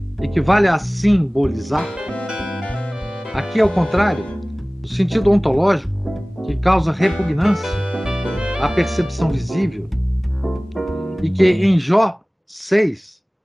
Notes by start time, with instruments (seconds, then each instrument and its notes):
Already playing: upright bass G1
0.18 upright bass F1, grand piano G3 A3 C4 E4
0.49 upright bass A1
0.69 muted upright bass stroke
0.80 upright bass B1
1.12 upright bass D2
1.43 upright bass E2, grand piano G#3 C4 D4 G4
1.75 upright bass G#2, saxophone section G3 C4 E4 A#4
1.95 saxophone section G#3 D4 G4 C5, muted upright bass stroke
2.06 upright bass A2, grand piano G3 B3 C4 E4, saxophone section C4 G4 B4 E5
2.29 saxophone section E4 B4 C5 G5
2.38 upright bass G2, grand piano G3 B3 C4 E4
2.62 saxophone section D4 G4 B4 F5
2.69 upright bass B2
2.74 saxophone section C4 G4 B4 E5
2.92 saxophone section C4 G4 B4 D5
3.01 upright bass A2
3.24 saxophone section G3 B3 E4 C5
3.33 upright bass G2, saxophone section B3 G#4
3.37 saxophone section F4 D5
3.57 saxophone section G#3 D4 F4 B4
3.64 upright bass F2
3.75 upright bass D2
3.86 upright bass B1
3.96 upright bass E2, grand piano G#3 B3 D4 F4
4.27 upright bass D2
4.58 upright bass C2
4.90 upright bass B1
5.10 grand piano G3 B3 D4 E4
5.21 upright bass A1
5.53 upright bass G1
5.84 upright bass G1
6.05 grand piano G3 B3 D4 E4
6.16 upright bass A1
6.36 grand piano A3 C4 D#4 F#4
6.48 upright bass B1
6.78 upright bass F#2
6.99 saxophone section E3 B3 D4 G4, grand piano B3 D4 E4 G4
7.11 upright bass E2
7.21 upright bass D2
7.31 upright bass B1
7.41 upright bass F2, saxophone section F3 B3 D4 A4
7.63 saxophone section G3 D4 E4 B4
7.72 upright bass G2
7.93 grand piano G3 B3 D4 E4 G4
8.04 upright bass B1, saxophone section B3 E4 G4 D5
8.24 grand piano G3 A#3 D4 F4 A4, saxophone section G3 D4 E4 B4
8.35 upright bass G1, saxophone section A3 D4 F4 C5
8.55 saxophone section A#3 F4 G4 D5
8.66 upright bass D2
8.98 upright bass C2
9.18 grand piano G3 A#3 D4 E4 A4
9.30 upright bass A#1
9.49 grand piano G3 C4 E4 F4 A4, muted upright bass stroke
9.61 upright bass A1
9.92 upright bass B1
10.24 upright bass C2
10.43 grand piano G3 C4 E4 F4 A4
10.56 upright bass D2
10.75 grand piano F#3 C#4 D#4 F4 A#4
10.88 upright bass D#2
11.18 upright bass F#2
11.38 grand piano G#3 C4 D#4 F#4 A#4
11.50 upright bass G#2
11.69 muted upright bass stroke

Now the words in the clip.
equivale a simbolizar. Aqui, ao contrário, o sentido ontológico que causa repugnância à percepção visível e que em Jó 6